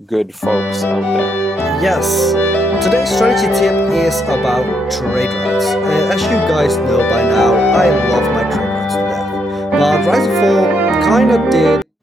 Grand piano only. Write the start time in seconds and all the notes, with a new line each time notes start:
0.43 G2
0.81 G3 G4 B4
1.20 G3 G4 B4
1.59 E2
1.96 G3 G4 B4
2.34 G3 G4 B4
2.72 C2
3.10 G3 G4 C5
3.49 G3 G4 C5
3.88 D2
4.28 G3 G4 B4
4.67 D2 A3 F#4 A4
5.06 G2
5.45 G3 G4 B4
5.82 G3 G4 B4
6.20 E2
6.59 G3 G4 B4
6.98 G3 G4 B4
7.36 C2 G3 E4 C5
7.74 D2 G3 D4 B4
8.13 D2 F#3 D4 C5
8.53 G2
8.93 G3 D4 B4
9.33 G3 D4 B4
9.72 G2
9.91 G3
10.10 A#4
10.30 G4
10.49 A#4
10.69 D4
10.89 D#2
11.08 G3
11.27 A#4
11.47 G4
11.67 A#4